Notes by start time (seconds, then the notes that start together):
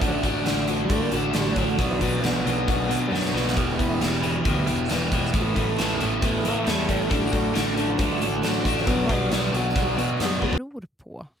0.00 A1 A2 D3 A3 D4 F#4, kick, closed hi-hat
0.23 A1 A2 D3 A3 D4 F#4, kick, closed hi-hat
0.28 A3
0.44 A1 A2 D3 A3 D4 F#4, snare, closed hi-hat
0.67 A2 D3 A3 D4 F#4, closed hi-hat
0.89 G2 A2 D3 A3 D4 F#4, kick, closed hi-hat
1.11 A1 A2 D3 A3 D4 F#4, closed hi-hat
1.33 A1 A2 D3 A3 D4 F#4, snare, closed hi-hat
1.55 A1 A2 D3 A3 D4 F#4, kick, closed hi-hat
1.78 B1 B2 F#3 B3 D4 F#4, kick, closed hi-hat
2.01 B1 B2 F#3 B3 D4 F#4, kick, closed hi-hat
2.23 B1 B2 F#3 B3 D4 F#4, snare, closed hi-hat
2.46 B1 B2 F#3 B3 D4 F#4, closed hi-hat
2.50 B3
2.67 B1 B2 F#3 B3 D4 F#4, kick, closed hi-hat
2.89 B2 F#3 B3 D4 F#4, closed hi-hat
3.12 F#2 B2 F#3 B3 D4 F#4, snare
3.25 snare
3.33 B1 B2 F#3 B3 D4 F#4, snare
3.48 snare
3.56 E1 E2 B2 E3 G3 B3 E4 G4, kick, closed hi-hat
3.78 E1 E2 B2 E3 G3 B3 E4 G4, kick, closed hi-hat
3.99 E1 E2 B2 E3 G3 B3 E4 G4, snare, closed hi-hat
4.22 E2 B2 E3 G3 B3 E4 G4, closed hi-hat
4.27 E3
4.44 D2 E2 B2 E3 B3 E4 G4, kick, closed hi-hat
4.48 G3
4.66 E1 E2 B2 E3 B3 E4 G4, closed hi-hat
4.70 E3 G3
4.89 E1 E2 B2 E3 G3 B3 E4 G4, snare, closed hi-hat
4.94 E4
5.12 E1 E2 B2 E3 G3 B3 E4 G4, kick, closed hi-hat
5.33 A1 A2 E3 A3 B3 E4 A4, kick, closed hi-hat
5.38 B3
5.55 A1 A2 E3 A3 B3 E4 A4, kick, closed hi-hat
5.60 A3
5.77 A1 A2 E3 A3 B3 E4 A4, snare, closed hi-hat
6.00 A1 A2 E3 A3 B3 E4 A4, closed hi-hat
6.21 A1 A2 E3 A3 B3 E4 A4, kick, closed hi-hat
6.43 A2 E3 A3 B3 E4 A4, closed hi-hat
6.64 E2 A2 E3 A3 B3 E4 A4, snare, closed hi-hat
6.87 A1 A2 E3 A3 B3 E4 A4, kick, closed hi-hat
7.09 A1 A2 D3 A3 D4 F#4 A4, kick, closed hi-hat
7.32 A1 D3 A3 D4 F#4 A4, kick, closed hi-hat
7.52 A1 D3 A3 D4 F#4 A4, closed hi-hat
7.57 snare
7.74 D3 A3 D4 F#4 A4, closed hi-hat
7.98 G2 A2 D3 A3 D4 F#4 A4, kick, closed hi-hat
8.20 A1 D3 A3 D4 F#4 A4, closed hi-hat
8.42 A1 D3 A3 D4 F#4 A4, snare, closed hi-hat
8.65 A1 D3 A3 D4 F#4 A4, kick, closed hi-hat
8.78 snare
8.86 B1 B2 F#3 B3 D4 F#4, kick, closed hi-hat
9.09 B1 B2 F#3 B3 D4 F#4, kick, closed hi-hat
9.31 B1 B2 F#3 B3 D4 F#4, snare, closed hi-hat
9.53 B1 B2 F#3 B3 D4 F#4, closed hi-hat
9.75 B1 B2 F#3 B3 D4 F#4, kick, closed hi-hat
9.97 B2 F#3 B3 D4 F#4, closed hi-hat
10.19 F#2 B2 F#3 B3 D4 F#4, snare, closed hi-hat
10.42 F#1 B2 F#3 B3 D4 F#4, kick
10.53 floor tom